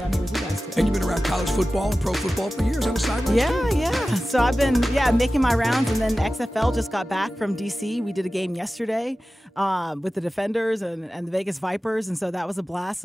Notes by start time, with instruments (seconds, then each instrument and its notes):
Already playing: ambient pad D4 G4 A#4 C5 F5
0.05 fm bass G1
0.13 fm electric piano A#3 D4 F4 A4, kick, open hi-hat, cabasa
0.27 fm bass C2, closed hi-hat, cabasa
0.35 snare, cabasa
0.50 fm bass G2, closed hi-hat
0.58 cross-stick, open hi-hat, cabasa
0.72 closed hi-hat, cabasa
0.80 fm bass G1, fm electric piano A#3 D4 F4 A4, cabasa
0.94 closed hi-hat
1.02 fm electric piano A#3 D4 F4 A4, open hi-hat, cabasa
1.17 fm bass G1, cross-stick, closed hi-hat, cabasa
1.25 snare, cabasa
1.39 cross-stick, closed hi-hat
1.47 fm bass G1, fm electric piano A#3 D4 F4 A4, open hi-hat, cabasa
1.62 closed hi-hat, cabasa
1.70 cabasa
1.84 fm bass G1
1.92 kick, open hi-hat, cabasa
2.06 fm bass C2, closed hi-hat, cabasa
2.14 snare, open hi-hat, cabasa
2.29 fm bass G2, kick, snare, closed hi-hat
2.37 cross-stick, open hi-hat, cabasa
2.51 closed hi-hat, cabasa
2.59 fm bass A#1, fm electric piano C4 D4 F4 A4, kick, cabasa
2.73 closed hi-hat
2.82 fm electric piano C4 D4 F4 A4, open hi-hat, cabasa
2.96 fm bass A#1, cross-stick, closed hi-hat, cabasa
3.04 snare, cabasa
3.18 cross-stick, closed hi-hat
3.26 fm bass A#1, fm electric piano C4 D4 F4 A4, open hi-hat, cabasa
3.40 snare, closed hi-hat, cabasa
3.49 cabasa
3.63 fm bass A#1
3.71 fm electric piano C4 D4 F4 A4, kick, open hi-hat, cabasa
3.85 fm bass D2, closed hi-hat, cabasa
3.93 snare, cabasa
4.08 fm bass A#2, closed hi-hat
4.16 cross-stick, open hi-hat, cabasa
4.30 closed hi-hat, cabasa
4.38 fm bass A#1, fm electric piano C4 D4 F4 A4, cabasa
4.53 closed hi-hat
4.61 fm electric piano C4 D4 F4 A4, open hi-hat, cabasa
4.75 fm bass A#1, cross-stick, closed hi-hat, cabasa
4.83 snare, cabasa
4.97 cross-stick, closed hi-hat
5.05 fm bass A#1, fm electric piano C4 D4 F4 A4, open hi-hat, cabasa
5.20 closed hi-hat, cabasa
5.28 cabasa
5.42 fm bass A#1, closed hi-hat
5.50 fm bass A#2, kick, open hi-hat, cabasa
5.65 fm bass A#2, fm electric piano C4 D4 F4 A4, closed hi-hat, cabasa
5.73 snare, open hi-hat, cabasa
5.87 fm electric piano C4 D4 F4 A4, kick, snare, closed hi-hat
5.95 fm bass F1, cross-stick, open hi-hat, cabasa
6.09 closed hi-hat, cabasa
6.17 fm bass C2, fm electric piano D4 D#4 F4 A#4, ambient pad D#4, kick
6.26 ambient pad A#4
6.33 ambient pad D5
6.38 ambient pad F5
6.62 fm bass C2, fm electric piano D4 D#4 F4 A#4, kick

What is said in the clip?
on here with you guys today. And you've been around college football and pro football for years on the sidelines Yeah, too. yeah. So I've been yeah making my rounds, and then XFL just got back from DC. We did a game yesterday um, with the Defenders and, and the Vegas Vipers, and so that was a blast.